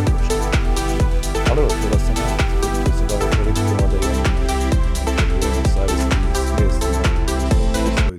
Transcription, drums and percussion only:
0.07 kick, closed hi-hat, cabasa
0.18 closed hi-hat
0.30 open hi-hat, cabasa
0.42 cabasa
0.53 kick, clap, closed hi-hat, cabasa
0.65 closed hi-hat
0.76 open hi-hat, cabasa
0.88 closed hi-hat, cabasa
1.00 kick, closed hi-hat, cabasa
1.11 closed hi-hat
1.23 open hi-hat, cabasa
1.35 closed hi-hat, cabasa
1.46 kick, clap, closed hi-hat, cabasa
1.58 closed hi-hat
1.69 open hi-hat, cabasa
1.81 closed hi-hat, cabasa
1.93 kick, closed hi-hat, cabasa
2.04 closed hi-hat
2.16 open hi-hat, cabasa
2.28 cabasa
2.39 kick, clap, closed hi-hat, cabasa
2.51 closed hi-hat
2.63 open hi-hat, cabasa
2.74 closed hi-hat, cabasa
2.86 kick, closed hi-hat, cabasa
2.97 closed hi-hat
3.09 open hi-hat, cabasa
3.21 closed hi-hat, cabasa
3.32 kick, clap, closed hi-hat, cabasa
3.44 closed hi-hat
3.56 open hi-hat, cabasa
3.67 closed hi-hat, cabasa
3.79 kick, closed hi-hat, cabasa
3.90 closed hi-hat
4.02 open hi-hat, cabasa
4.14 closed hi-hat, cabasa
4.25 kick, clap, closed hi-hat, cabasa
4.37 closed hi-hat
4.49 open hi-hat, cabasa
4.60 closed hi-hat, cabasa
4.72 kick, closed hi-hat, cabasa
4.83 closed hi-hat
4.95 open hi-hat, cabasa
5.07 closed hi-hat, cabasa
5.18 kick, clap, closed hi-hat, cabasa
5.30 closed hi-hat
5.42 open hi-hat, cabasa
5.53 closed hi-hat, cabasa
5.65 kick, closed hi-hat, cabasa
5.77 closed hi-hat
5.88 open hi-hat, cabasa
6.00 clap, closed hi-hat, cabasa
6.11 kick, clap, closed hi-hat, cabasa
6.23 closed hi-hat
6.35 open hi-hat, cabasa
6.46 closed hi-hat, cabasa
6.58 kick, closed hi-hat, cabasa
6.70 closed hi-hat
6.81 open hi-hat, cabasa
6.93 closed hi-hat, cabasa
7.04 kick, clap, closed hi-hat, cabasa
7.16 closed hi-hat
7.28 open hi-hat, cabasa
7.39 closed hi-hat, cabasa
7.51 kick, closed hi-hat, crash, cabasa
7.63 closed hi-hat
7.74 open hi-hat, cabasa
7.86 closed hi-hat, cabasa
7.97 kick, clap, closed hi-hat, cabasa

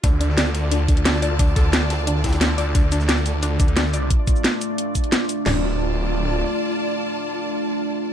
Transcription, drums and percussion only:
0.03 kick, closed hi-hat
0.21 closed hi-hat
0.30 snare
0.38 snare, closed hi-hat
0.46 closed hi-hat
0.55 closed hi-hat
0.71 closed hi-hat
0.88 kick, closed hi-hat
0.97 closed hi-hat
1.05 snare, closed hi-hat
1.14 closed hi-hat
1.22 closed hi-hat, open hi-hat
1.39 kick, closed hi-hat
1.56 kick, snare, closed hi-hat
1.73 snare, closed hi-hat
1.81 snare
1.90 snare, closed hi-hat
1.99 closed hi-hat
2.07 closed hi-hat
2.15 snare
2.24 kick, snare, closed hi-hat
2.28 snare, closed hi-hat
2.33 snare, closed hi-hat
2.41 snare, closed hi-hat
2.50 snare
2.58 closed hi-hat, open hi-hat
2.75 kick, closed hi-hat
2.92 closed hi-hat, shaker
3.00 snare, shaker
3.09 snare, closed hi-hat
3.18 closed hi-hat
3.26 closed hi-hat, shaker
3.42 closed hi-hat
3.60 kick, closed hi-hat, shaker
3.68 closed hi-hat
3.77 snare, closed hi-hat, shaker
3.86 closed hi-hat
3.94 closed hi-hat, open hi-hat, shaker
4.10 kick, closed hi-hat
4.27 kick, closed hi-hat, shaker
4.36 shaker
4.44 snare, closed hi-hat
4.61 closed hi-hat, shaker
4.78 closed hi-hat
4.95 kick, closed hi-hat, shaker
5.04 closed hi-hat
5.12 snare, closed hi-hat, shaker
5.29 open hi-hat, shaker
5.46 snare, floor tom, crash

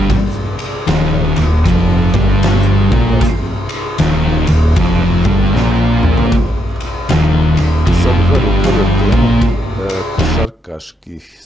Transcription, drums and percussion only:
0.10 kick, ride
0.59 ride
0.88 snare, ride
1.36 ride
1.65 kick, ride
2.14 kick, ride
2.43 snare, ride
2.92 kick, ride
3.21 kick, ride
3.69 ride
3.98 snare, ride
4.47 ride
4.76 kick, ride
5.25 kick, ride
5.56 snare
6.03 mid tom
6.18 floor tom
6.32 kick, ride
6.80 ride
7.09 snare, ride
7.57 ride
7.87 kick, ride
8.35 kick, ride
8.64 snare, ride
9.12 kick, ride
9.42 kick, ride
9.90 ride
10.19 snare, ride

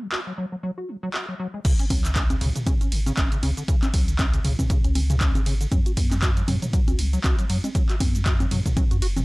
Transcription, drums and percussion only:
0.12 clap
1.14 clap
1.65 kick, closed hi-hat, crash, ride, shaker
1.79 closed hi-hat, shaker
1.90 kick, open hi-hat, ride, high conga
2.05 clap, closed hi-hat, shaker
2.16 kick, clap, closed hi-hat, ride, shaker
2.30 closed hi-hat, high conga, shaker
2.41 mid tom, open hi-hat, ride
2.56 closed hi-hat, mid tom, shaker
2.67 kick, closed hi-hat, ride, high conga, shaker
2.81 closed hi-hat, shaker
2.92 open hi-hat, ride
3.06 closed hi-hat, high conga, shaker
3.17 kick, clap, closed hi-hat, ride, shaker
3.32 closed hi-hat, shaker
3.43 open hi-hat, ride, high conga
3.57 closed hi-hat, shaker
3.68 kick, closed hi-hat, ride, shaker
3.83 clap, closed hi-hat, high conga, shaker
3.94 kick, open hi-hat, ride
4.08 closed hi-hat, shaker
4.19 kick, clap, closed hi-hat, ride, high conga, shaker
4.34 closed hi-hat, shaker
4.45 mid tom, open hi-hat, ride
4.59 kick, closed hi-hat, mid tom, high conga, shaker
4.70 kick, closed hi-hat, ride, shaker
4.84 closed hi-hat, shaker
4.95 open hi-hat, ride, high conga
5.10 closed hi-hat, mid tom, shaker
5.21 kick, clap, closed hi-hat, ride, shaker
5.35 closed hi-hat, high conga, shaker
5.46 open hi-hat, ride
5.61 closed hi-hat, shaker
5.72 kick, closed hi-hat, ride, high conga, shaker
5.86 closed hi-hat, shaker
5.97 kick, open hi-hat, ride
6.11 clap, closed hi-hat, high conga, shaker
6.22 kick, clap, closed hi-hat, ride, shaker
6.37 closed hi-hat, shaker
6.48 mid tom, open hi-hat, ride, high conga
6.62 closed hi-hat, mid tom, shaker
6.73 kick, closed hi-hat, ride, shaker
6.88 closed hi-hat, high conga, shaker
6.99 open hi-hat, ride
7.13 closed hi-hat, shaker
7.24 kick, clap, closed hi-hat, ride, high conga, shaker
7.39 closed hi-hat, shaker
7.50 open hi-hat, ride
7.64 closed hi-hat, high conga, shaker
7.75 kick, closed hi-hat, ride, shaker
7.89 clap, closed hi-hat, shaker
8.00 kick, open hi-hat, ride, high conga
8.15 closed hi-hat, shaker
8.26 kick, clap, closed hi-hat, ride, shaker
8.40 closed hi-hat, high conga, shaker
8.51 mid tom, open hi-hat, ride
8.66 kick, closed hi-hat, mid tom, shaker
8.77 kick, closed hi-hat, ride, high conga, shaker
8.91 closed hi-hat, shaker
9.02 open hi-hat, ride
9.17 closed hi-hat, mid tom, high conga, shaker

